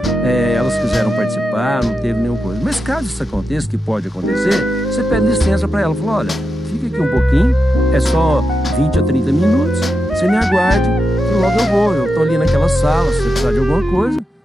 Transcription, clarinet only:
0.08 2.69 D#5 medium
4.26 4.86 B4 medium
4.84 5.71 C5 medium
6.93 7.54 B4 medium
7.52 8.37 C5 medium
9.42 9.67 C#5 medium
9.66 9.90 B4 medium
9.88 10.11 C5 medium
10.10 10.30 D#5 medium
10.29 10.54 F#5 medium
10.52 10.76 A5 loud
10.75 11.00 G5 medium
10.98 11.20 A#4 medium
11.19 11.45 C#5 medium
11.43 11.69 F5 medium
11.67 11.88 D#5 medium
11.87 12.07 C#5 medium
12.06 12.30 A#4 medium
12.29 12.55 C5 medium
12.54 12.77 C#5 medium
12.75 12.94 C5 medium
12.93 13.21 A#4 medium
13.20 13.42 G4 medium
13.40 13.63 G#4 medium
13.62 13.83 G4 medium
13.82 14.09 F4 medium
14.07 14.19 D#4 medium

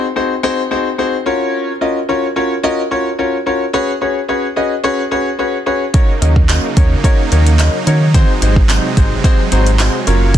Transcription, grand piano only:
0.16 0.33 C4 medium
0.16 0.33 D#4 medium
0.16 0.33 F#4 medium
0.16 0.33 G#4 medium
0.16 0.33 C5 loud
0.43 0.60 C4 loud
0.43 0.60 D#4 loud
0.43 0.60 F#4 loud
0.43 0.60 G#4 loud
0.43 0.60 C5 loud
0.71 0.88 C4 loud
0.71 0.88 D#4 medium
0.71 0.88 F#4 medium
0.71 0.88 G#4 medium
0.71 0.88 C5 loud
0.98 1.15 C4 medium
0.98 1.15 D#4 medium
0.98 1.15 F#4 medium
0.98 1.15 G#4 medium
0.98 1.15 C5 loud
1.26 1.71 C#4 loud
1.26 1.71 F4 medium
1.26 1.71 F#4 medium
1.26 1.71 A#4 medium
1.26 1.71 C#5 loud
1.81 1.98 C#4 medium
1.81 1.98 F4 medium
1.81 1.98 F#4 medium
1.81 1.98 A#4 medium
1.81 1.98 D#5 loud
2.09 2.25 C#4 medium
2.09 2.25 F4 medium
2.09 2.25 F#4 medium
2.09 2.25 A#4 medium
2.09 2.26 C#5 loud
2.36 2.53 C#4 medium
2.36 2.53 F4 medium
2.36 2.53 F#4 medium
2.36 2.53 A#4 medium
2.36 2.53 C#5 loud
2.63 2.80 C#4 loud
2.63 2.80 F4 loud
2.63 2.80 F#4 loud
2.63 2.80 A#4 loud
2.63 2.80 D#5 loud
2.91 3.08 C#4 medium
2.91 3.08 F4 medium
2.91 3.08 F#4 medium
2.91 3.08 A#4 medium
2.91 3.08 C#5 loud
3.19 3.35 C#4 medium
3.19 3.35 F4 medium
3.19 3.35 F#4 medium
3.19 3.35 A#4 medium
3.19 3.36 C#5 loud
3.46 3.63 C#4 medium
3.46 3.63 F4 medium
3.46 3.63 F#4 medium
3.46 3.63 A#4 medium
3.46 3.63 C#5 loud
3.73 3.90 C#4 loud
3.73 3.90 F#4 loud
3.73 3.90 G#4 loud
3.73 3.90 B4 loud
3.73 3.90 C#5 loud
4.01 4.18 C#4 medium
4.01 4.18 F#4 medium
4.01 4.18 G#4 medium
4.01 4.18 B4 medium
4.01 4.18 C#5 medium
4.28 4.45 C#4 medium
4.28 4.45 F#4 medium
4.28 4.45 G#4 medium
4.28 4.45 B4 medium
4.28 4.46 C#5 loud
4.56 4.73 C#4 medium
4.56 4.73 F#4 medium
4.56 4.73 G#4 medium
4.56 4.73 B4 medium
4.56 4.73 D#5 loud
4.84 5.00 C#4 loud
4.84 5.00 F#4 loud
4.84 5.01 G#4 loud
4.84 5.01 B4 loud
4.84 5.01 C#5 loud
5.11 5.28 C#4 medium
5.11 5.28 F#4 medium
5.11 5.28 G#4 medium
5.11 5.28 B4 medium
5.11 5.28 C#5 loud
5.39 5.55 C#4 medium
5.39 5.55 F#4 medium
5.39 5.56 G#4 medium
5.39 5.56 B4 medium
5.39 5.56 C#5 loud
5.66 5.83 C#4 medium
5.66 5.83 F#4 medium
5.66 5.83 G#4 medium
5.66 5.83 B4 medium
5.66 5.83 C#5 loud
5.94 6.10 C#4 loud
5.94 6.10 D#4 loud
5.94 6.11 F#4 loud
5.94 6.11 A#4 loud
5.94 6.11 C#5 loud
6.21 6.38 C#4 medium
6.21 6.38 D#4 medium
6.21 6.38 F#4 medium
6.21 6.38 A#4 medium
6.21 6.38 D#5 medium
6.49 6.66 C#4 medium
6.49 6.66 D#4 medium
6.49 6.66 F#4 medium
6.49 6.66 A#4 medium
6.49 6.66 D#5 loud
6.77 6.93 C#4 medium
6.77 6.93 D#4 medium
6.77 6.93 F#4 medium
6.77 6.93 A#4 medium
6.77 6.93 C#5 loud
7.04 7.21 C#4 loud
7.04 7.21 D#4 loud
7.04 7.21 F#4 loud
7.04 7.21 A#4 loud
7.04 7.21 C#5 loud
7.32 7.48 C#4 medium
7.32 7.48 D#4 medium
7.32 7.48 F#4 medium
7.32 7.48 A#4 medium
7.32 7.49 C#5 loud
7.59 7.76 C#4 medium
7.59 7.76 D#4 medium
7.59 7.76 F#4 medium
7.59 7.76 A#4 medium
7.59 7.76 D#5 loud
7.87 8.03 C#4 medium
7.87 8.03 D#4 medium
7.87 8.03 F#4 medium
7.87 8.03 A#4 medium
7.87 8.04 C#5 loud
8.14 8.31 C4 loud
8.14 8.31 D#4 loud
8.14 8.31 F#4 loud
8.14 8.31 G#4 loud
8.14 8.31 C5 loud
8.42 8.58 C4 medium
8.42 8.59 D#4 medium
8.42 8.59 F#4 medium
8.42 8.59 G#4 medium
8.42 8.59 C5 medium
8.70 8.86 C4 medium
8.70 8.86 D#4 medium
8.70 8.86 F#4 medium
8.70 8.86 G#4 medium
8.70 8.86 C5 loud
8.97 9.13 C4 medium
8.97 9.14 D#4 medium
8.97 9.14 F#4 medium
8.97 9.14 G#4 medium
8.97 9.14 C5 loud
9.24 9.41 C4 loud
9.24 9.41 D#4 loud
9.24 9.41 F#4 loud
9.24 9.41 G#4 loud
9.24 9.41 C5 loud
9.52 9.69 C4 loud
9.52 9.69 D#4 medium
9.52 9.69 F#4 medium
9.52 9.69 G#4 medium
9.52 9.69 C5 loud
9.52 9.78 A#5 medium
9.79 9.96 C4 medium
9.79 9.96 D#4 medium
9.79 9.96 F#4 medium
9.79 9.96 G#4 medium
9.79 9.96 C5 loud
9.79 10.05 G#5 medium
10.07 10.37 C#4 medium
10.07 10.37 F4 medium
10.07 10.37 F#4 medium
10.07 10.37 A#4 medium
10.07 10.37 C#5 loud
10.07 10.33 F#5 medium

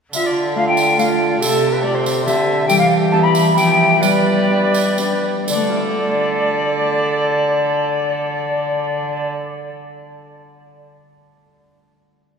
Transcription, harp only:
0.13 1.43 D3 soft
0.55 0.97 A3 soft
0.55 0.97 F4 soft
0.98 1.43 A3 soft
0.98 1.43 F4 soft
1.41 2.70 C3 soft
1.83 2.25 C4 soft
1.83 2.25 G4 soft
2.25 2.70 D3 soft
2.25 2.70 C4 soft
2.25 3.12 G4 soft
2.69 4.01 G3 medium
3.13 3.55 B3 soft
3.13 3.55 E4 soft
3.13 3.55 G4 soft
3.56 4.04 F3 soft
3.56 4.48 B3 soft
3.56 4.04 E4 soft
3.56 4.49 G4 soft
4.02 5.50 G3 soft
4.49 4.97 B3 soft
4.49 4.97 D4 soft
4.49 4.97 G4 soft
4.98 5.50 B3 soft
4.98 5.61 D4 soft
4.98 5.50 G4 soft
5.49 9.88 D3 soft
5.55 9.95 A3 soft
5.63 10.02 D4 soft
5.70 10.09 F4 soft
5.77 10.12 D5 soft

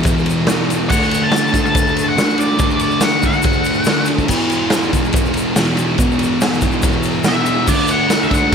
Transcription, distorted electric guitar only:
0.00 0.47 E2 medium
0.00 0.48 B2 medium
0.00 0.48 E3 medium
0.48 0.89 E2 medium
0.48 0.90 B2 medium
0.48 0.91 E3 medium
0.91 1.56 D3 loud
0.91 1.55 A3 loud
0.91 1.52 D4 medium
1.53 2.17 A3 medium
1.53 2.15 D4 medium
1.57 2.16 D3 medium
2.17 2.57 D3 medium
2.17 2.59 A3 medium
2.17 2.60 D4 medium
2.58 3.21 D3 loud
2.58 3.22 A3 loud
2.63 3.22 D4 loud
3.23 3.86 A3 medium
3.23 3.85 D4 loud
3.28 3.85 D3 medium
3.87 4.27 D3 medium
3.87 4.29 A3 medium
3.91 4.30 D4 medium
4.29 4.96 E2 medium
4.29 4.92 B2 medium
4.29 4.92 E3 loud
4.92 5.55 B2 medium
4.92 5.54 E3 loud
4.97 5.55 E2 medium
5.56 5.95 E2 medium
5.56 5.97 B2 medium
5.61 5.99 E3 medium
5.96 6.59 E2 medium
5.96 6.60 B2 loud
5.96 6.60 E3 loud
6.61 7.25 E2 medium
6.61 7.24 B2 medium
6.61 7.23 E3 medium
7.26 7.66 E2 medium
7.26 7.67 B2 medium
7.26 7.68 E3 medium
7.68 8.30 D3 medium
7.68 8.31 A3 loud
7.68 8.31 D4 loud
8.31 8.54 A3 medium
8.31 8.54 D4 medium
8.35 8.54 D3 medium

